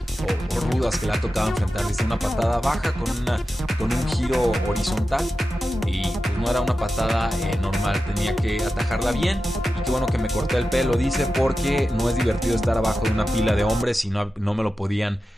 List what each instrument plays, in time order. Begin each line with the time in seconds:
0.08 analog synth bass F1, open hi-hat
0.19 analog synth bass F1, acid bass D#3, closed hi-hat
0.29 acid bass F#3, kick, clap, closed hi-hat
0.40 analog synth bass F1, acid bass F3, closed hi-hat
0.51 analog synth bass F1, acid bass F3, open hi-hat
0.61 analog synth bass F1, acid bass D#3, closed hi-hat
0.72 acid bass F3, kick, closed hi-hat
0.82 analog synth bass F1, acid bass F4, closed hi-hat
0.93 analog synth bass F1, acid bass F3, clap, open hi-hat
1.04 analog synth bass F1, acid bass D#3, closed hi-hat
1.14 acid bass F#3, kick, clap, closed hi-hat
1.25 analog synth bass F1, acid bass F3
1.36 analog synth bass F1, acid bass F3, open hi-hat
1.46 analog synth bass F1, acid bass F#4, closed hi-hat
1.57 acid bass F3, kick, closed hi-hat
1.68 analog synth bass F1, closed hi-hat
1.78 analog synth bass F1, acid bass F4, open hi-hat
1.89 analog synth bass F1, closed hi-hat
1.99 kick, clap, closed hi-hat
2.10 analog synth bass F1, acid bass F3, closed hi-hat
2.21 analog synth bass F1, acid bass C4, open hi-hat
2.31 analog synth bass F1, acid bass G#3, closed hi-hat
2.42 acid bass F3, kick, closed hi-hat
2.53 analog synth bass F1, closed hi-hat
2.63 analog synth bass F1, acid bass F3, open hi-hat
2.74 analog synth bass F1, acid bass G#3, closed hi-hat
2.85 acid bass F4, kick, clap, closed hi-hat
2.95 analog synth bass F1, acid bass F3
3.06 analog synth bass F1, acid bass C4, open hi-hat
3.16 analog synth bass F1, closed hi-hat
3.27 acid bass F3, kick, closed hi-hat
3.38 analog synth bass F1, acid bass F4, closed hi-hat
3.48 analog synth bass F1, open hi-hat
3.59 analog synth bass F1, acid bass D#3, closed hi-hat
3.70 acid bass F#3, kick, clap, closed hi-hat
3.80 analog synth bass F1, acid bass F3, closed hi-hat
3.91 analog synth bass F1, acid bass F3, clap, open hi-hat
4.02 analog synth bass F1, acid bass D#3, closed hi-hat
4.12 acid bass F3, kick, closed hi-hat, swell
4.23 analog synth bass F1, acid bass F4, closed hi-hat
4.34 analog synth bass F1, acid bass F3, clap, open hi-hat
4.44 analog synth bass F1, acid bass F3, closed hi-hat
4.55 acid bass F#3, kick, clap, closed hi-hat
4.65 analog synth bass F1, acid bass D#3, closed hi-hat
4.76 analog synth bass F1, acid bass F3, closed hi-hat, open hi-hat
4.81 closed hi-hat
4.87 analog synth bass F1, acid bass F#3, closed hi-hat
4.92 closed hi-hat
4.97 acid bass F3, synth texture F3 F4, kick, closed hi-hat
5.08 analog synth bass F1, closed hi-hat
5.19 analog synth bass F1, acid bass F4, open hi-hat
5.29 analog synth bass F1, closed hi-hat
5.40 kick, clap, closed hi-hat
5.51 analog synth bass F1, acid bass F3, closed hi-hat
5.61 analog synth bass F1, acid bass C4, open hi-hat
5.72 analog synth bass F1, acid bass G#3, closed hi-hat
5.82 acid bass F3, kick, closed hi-hat
5.93 analog synth bass F1, closed hi-hat
6.04 analog synth bass F1, acid bass F3, open hi-hat
6.14 analog synth bass F1, acid bass G#3, closed hi-hat
6.25 acid bass F4, kick, clap, closed hi-hat
6.36 analog synth bass F1, acid bass F3
6.46 analog synth bass F1, acid bass C4, open hi-hat
6.57 analog synth bass F1, closed hi-hat
6.68 acid bass F3, kick, closed hi-hat
6.78 analog synth bass F1, acid bass F4, closed hi-hat
6.89 analog synth bass F1, open hi-hat
6.99 analog synth bass F1, acid bass D#3, closed hi-hat
7.10 acid bass F#3, kick, clap, closed hi-hat
7.21 analog synth bass F1, acid bass F3, closed hi-hat
7.31 analog synth bass F1, acid bass F3, open hi-hat
7.42 analog synth bass F1, acid bass D#3, closed hi-hat
7.53 acid bass F3, kick, closed hi-hat
7.63 analog synth bass F1, acid bass F4, closed hi-hat
7.74 analog synth bass F1, acid bass F3, clap, open hi-hat
7.85 analog synth bass F1, acid bass D#3, closed hi-hat
7.95 acid bass F#3, kick, clap, closed hi-hat
8.06 analog synth bass F1, acid bass F3
8.16 analog synth bass F1, acid bass F3, open hi-hat
8.27 analog synth bass F1, acid bass F#4, closed hi-hat
8.38 acid bass F3, kick, closed hi-hat
8.48 analog synth bass F1, closed hi-hat
8.59 analog synth bass F1, acid bass F4, open hi-hat
8.70 analog synth bass F1, closed hi-hat
8.80 kick, clap, closed hi-hat
8.91 analog synth bass F1, acid bass F3, closed hi-hat
9.02 analog synth bass F1, acid bass C4, open hi-hat
9.12 analog synth bass F1, acid bass G#3, closed hi-hat
9.23 acid bass F3, kick, closed hi-hat
9.34 analog synth bass F1, closed hi-hat
9.44 analog synth bass F1, acid bass F3, open hi-hat
9.55 analog synth bass F1, acid bass G#3, closed hi-hat
9.65 acid bass F4, kick, clap, closed hi-hat
9.76 analog synth bass F1, acid bass F3
9.87 analog synth bass F1, acid bass C4, open hi-hat
9.97 analog synth bass F1, closed hi-hat
10.08 acid bass F3, kick, closed hi-hat
10.19 analog synth bass F1, acid bass F4, closed hi-hat
10.29 analog synth bass F1, open hi-hat
10.40 analog synth bass F1, acid bass D#3, closed hi-hat
10.51 acid bass F#3, kick, clap, closed hi-hat
10.61 analog synth bass F1, acid bass F3, closed hi-hat
10.72 analog synth bass F1, acid bass F3, open hi-hat
10.82 analog synth bass F1, acid bass D#3, closed hi-hat
10.93 acid bass F3, kick, closed hi-hat
11.04 analog synth bass F1, acid bass F4, closed hi-hat
11.14 analog synth bass F1, acid bass F#3, clap, open hi-hat
11.25 analog synth bass F1, acid bass F#3, closed hi-hat
11.36 acid bass F3, kick, clap, closed hi-hat
11.46 analog synth bass F1, acid bass F#3
11.57 analog synth bass F1, acid bass F3, open hi-hat
11.68 analog synth bass F1, acid bass F3, closed hi-hat
11.78 synth texture C4, kick, closed hi-hat
11.89 analog synth bass F1, closed hi-hat
12.00 analog synth bass F1, acid bass F4, open hi-hat
12.10 analog synth bass F1, closed hi-hat
12.21 kick, clap, closed hi-hat
12.31 analog synth bass F1, acid bass F3, closed hi-hat
12.42 analog synth bass F1, acid bass C4, open hi-hat
12.53 analog synth bass F1, acid bass G#3, closed hi-hat
12.63 acid bass F3, kick, closed hi-hat
12.74 analog synth bass F1, closed hi-hat
12.85 analog synth bass F1, acid bass F3, open hi-hat
12.95 analog synth bass F1, acid bass G#3, closed hi-hat
13.06 acid bass F4, kick, clap, closed hi-hat
13.17 analog synth bass F1, acid bass F3
13.27 analog synth bass F1, acid bass C4, open hi-hat
13.38 analog synth bass F1, closed hi-hat
13.48 acid bass F3, kick, closed hi-hat
13.59 analog synth bass F1, acid bass F4, closed hi-hat
13.70 analog synth bass F1, open hi-hat
13.80 analog synth bass F1, acid bass D#3, closed hi-hat